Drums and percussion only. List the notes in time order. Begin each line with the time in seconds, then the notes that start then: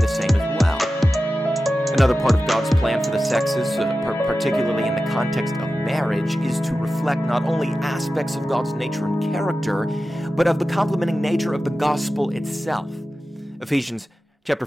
0.01 closed hi-hat
0.08 closed hi-hat
0.15 closed hi-hat
0.22 closed hi-hat
0.29 kick, closed hi-hat
0.60 kick, closed hi-hat
0.81 clap, closed hi-hat
1.03 kick
1.14 closed hi-hat
1.56 closed hi-hat
1.66 closed hi-hat
1.87 closed hi-hat
1.98 kick, closed hi-hat
2.29 kick, closed hi-hat
2.50 clap
2.72 kick
3.04 closed hi-hat
3.25 closed hi-hat
3.30 closed hi-hat
3.35 closed hi-hat
3.41 closed hi-hat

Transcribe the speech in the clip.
the same as well. Another part of God's plan for the sexes, uh, particularly in the context of marriage, is to reflect not only aspects of God's nature and character, but of the complementing nature of the gospel itself. Ephesians chapter